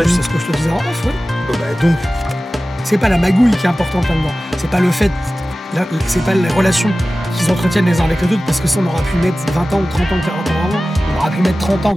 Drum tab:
CC |--------|--------|--------|x-------|
HH |xxxxxxxx|xxxxxxxx|xxxxxx--|xxxxxxxx|
SD |--o---o-|--o---o-|--o-----|--o---o-|
BD |o---o---|o---o---|o---o---|o---o---|

CC |--------|--------|
HH |xxxxxxxx|xxxxxxxx|
SD |--o---o-|--o---o-|
BD |o---o---|o---o---|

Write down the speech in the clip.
je- compagnie. c'est ce que je te disais en off, oui. Bon, bah, donc, C'est pas la magouille qui est importante là-dedans. C'est pas le fait. C'est pas les relations qu'ils entretiennent les uns avec les autres, parce que ça, on aurait pu le mettre 20 ans, ou 30 ans, 40 ans avant. On aurait pu le mettre 30 ans,